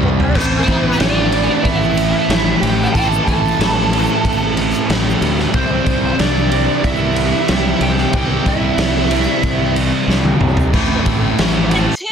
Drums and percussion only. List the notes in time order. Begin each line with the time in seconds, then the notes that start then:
0.03 mid tom
0.20 floor tom
0.35 kick, crash
0.68 kick, ride
1.00 snare, ride
1.32 ride
1.65 kick, ride
1.97 ride
2.30 snare, ride
2.63 ride
2.95 kick, ride
3.28 kick, ride
3.61 snare, ride
3.93 ride
4.25 kick, ride
4.57 ride
4.90 snare, ride
5.22 ride
5.39 snare
5.54 kick, ride
5.86 kick, ride
6.19 snare, ride
6.51 ride
6.84 kick, ride
7.16 ride
7.48 snare, ride
7.81 ride
7.97 snare
8.13 kick, ride
8.46 kick, ride
8.78 snare, ride
9.11 ride
9.43 kick, ride
9.76 ride
10.10 snare
10.25 high tom
10.41 mid tom
10.57 floor tom
10.74 kick, crash
11.06 kick, ride
11.38 snare, ride
11.71 ride